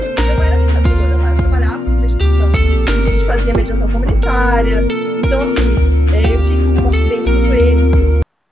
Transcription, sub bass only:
0, 0, Header, 1, 2, 480
1, 0, Start_track
1, 0, Key_signature, -2, "minor"
1, 0, Tempo, 674157
1, 608, Time_signature, 4, 2, 24, 8
1, 5856, End_track
2, 0, Start_track
2, 0, Title_t, "Sub bass"
2, 0, Program_c, 0, 38
2, 127, Note_on_c, 0, 34, 84
2, 253, Note_off_c, 0, 34, 0
2, 268, Note_on_c, 0, 38, 89
2, 1202, Note_off_c, 0, 38, 0
2, 1328, Note_on_c, 0, 34, 82
2, 1545, Note_off_c, 0, 34, 0
2, 1568, Note_on_c, 0, 38, 97
2, 1951, Note_on_c, 0, 34, 78
2, 1962, Note_off_c, 0, 38, 0
2, 2037, Note_off_c, 0, 34, 0
2, 2047, Note_on_c, 0, 31, 89
2, 2509, Note_off_c, 0, 31, 0
2, 2525, Note_on_c, 0, 31, 92
2, 3468, Note_off_c, 0, 31, 0
2, 3967, Note_on_c, 0, 34, 85
2, 4093, Note_off_c, 0, 34, 0
2, 4108, Note_on_c, 0, 38, 88
2, 5042, Note_off_c, 0, 38, 0
2, 5167, Note_on_c, 0, 34, 84
2, 5384, Note_off_c, 0, 34, 0
2, 5406, Note_on_c, 0, 38, 98
2, 5856, Note_off_c, 0, 38, 0
2, 5856, End_track
0, 0, End_of_file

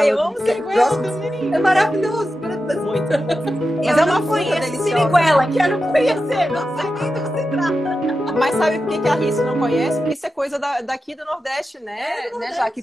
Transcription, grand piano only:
0, 0, Header, 1, 2, 480
1, 0, Start_track
1, 0, Tempo, 338983
1, 314, Time_signature, 6, 2, 24, 8
1, 14336, End_track
2, 0, Start_track
2, 0, Title_t, "Grand piano"
2, 0, Program_c, 0, 0
2, 550, Note_on_c, 0, 69, 57
2, 865, Note_off_c, 0, 69, 0
2, 1038, Note_on_c, 0, 68, 64
2, 1270, Note_on_c, 0, 71, 65
2, 1348, Note_off_c, 0, 68, 0
2, 1585, Note_off_c, 0, 71, 0
2, 1748, Note_on_c, 0, 71, 59
2, 2065, Note_off_c, 0, 71, 0
2, 2229, Note_on_c, 0, 71, 59
2, 2473, Note_on_c, 0, 75, 68
2, 2545, Note_off_c, 0, 71, 0
2, 2786, Note_off_c, 0, 75, 0
2, 2954, Note_on_c, 0, 68, 50
2, 3267, Note_off_c, 0, 68, 0
2, 3432, Note_on_c, 0, 69, 52
2, 3746, Note_off_c, 0, 69, 0
2, 3907, Note_on_c, 0, 68, 67
2, 4148, Note_on_c, 0, 71, 60
2, 4224, Note_off_c, 0, 68, 0
2, 4465, Note_off_c, 0, 71, 0
2, 4631, Note_on_c, 0, 71, 56
2, 4946, Note_off_c, 0, 71, 0
2, 5108, Note_on_c, 0, 71, 54
2, 5351, Note_on_c, 0, 75, 65
2, 5424, Note_off_c, 0, 71, 0
2, 5666, Note_off_c, 0, 75, 0
2, 5827, Note_on_c, 0, 68, 59
2, 6062, Note_on_c, 0, 73, 63
2, 6144, Note_off_c, 0, 68, 0
2, 6306, Note_on_c, 0, 71, 50
2, 6382, Note_off_c, 0, 73, 0
2, 6624, Note_off_c, 0, 71, 0
2, 6787, Note_on_c, 0, 68, 71
2, 7031, Note_on_c, 0, 73, 55
2, 7104, Note_off_c, 0, 68, 0
2, 7346, Note_off_c, 0, 73, 0
2, 7515, Note_on_c, 0, 73, 54
2, 7827, Note_off_c, 0, 73, 0
2, 7992, Note_on_c, 0, 73, 57
2, 8231, Note_on_c, 0, 78, 73
2, 8306, Note_off_c, 0, 73, 0
2, 8546, Note_off_c, 0, 78, 0
2, 8714, Note_on_c, 0, 68, 54
2, 8954, Note_on_c, 0, 73, 70
2, 9027, Note_off_c, 0, 68, 0
2, 9200, Note_on_c, 0, 71, 53
2, 9266, Note_off_c, 0, 73, 0
2, 9509, Note_off_c, 0, 71, 0
2, 9677, Note_on_c, 0, 68, 67
2, 9913, Note_on_c, 0, 73, 68
2, 9988, Note_off_c, 0, 68, 0
2, 10226, Note_off_c, 0, 73, 0
2, 10395, Note_on_c, 0, 73, 68
2, 10707, Note_off_c, 0, 73, 0
2, 10875, Note_on_c, 0, 73, 62
2, 11118, Note_on_c, 0, 78, 71
2, 11187, Note_off_c, 0, 73, 0
2, 11428, Note_off_c, 0, 78, 0
2, 11602, Note_on_c, 0, 68, 58
2, 11837, Note_on_c, 0, 71, 79
2, 11909, Note_off_c, 0, 68, 0
2, 12079, Note_on_c, 0, 69, 67
2, 12148, Note_off_c, 0, 71, 0
2, 12388, Note_off_c, 0, 69, 0
2, 12560, Note_on_c, 0, 68, 75
2, 12801, Note_on_c, 0, 71, 70
2, 12869, Note_off_c, 0, 68, 0
2, 13109, Note_off_c, 0, 71, 0
2, 13278, Note_on_c, 0, 71, 77
2, 13588, Note_off_c, 0, 71, 0
2, 13755, Note_on_c, 0, 71, 71
2, 13998, Note_on_c, 0, 75, 72
2, 14067, Note_off_c, 0, 71, 0
2, 14308, Note_off_c, 0, 75, 0
2, 14336, End_track
0, 0, End_of_file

